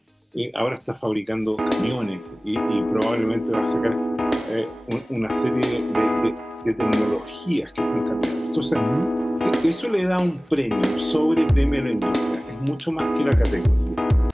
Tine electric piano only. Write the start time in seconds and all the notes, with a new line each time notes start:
1.59 B3 D#4 E4 G#4
2.56 B3 D#4 E4 G#4
3.54 B3 D#4 E4 G#4
4.19 B3 D#4 E4 G#4
5.30 B3 D#4 E4 G#4
5.95 B3 D#4 E4 G#4
6.80 B3 D#4 E4 G#4
7.78 B3 D#4 E4 G#4
8.75 B3 D#4 E4 G#4
9.41 B3 D#4 E4 G#4
10.71 B3 D#4 E4 G#4
11.37 B3 D#4 E4 G#4
12.02 B3 D#4 E4 G#4
13.00 B3 D#4 E4 G#4
13.98 B3 D#4 E4 G#4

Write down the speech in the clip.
eh, ahora está fabricando camiones y, probablemente va a sacar una serie de, tecnologías que están cambiando. Entonces, eso le da un premio, un sobrepremio a la industria. Es mucho más que la categoría.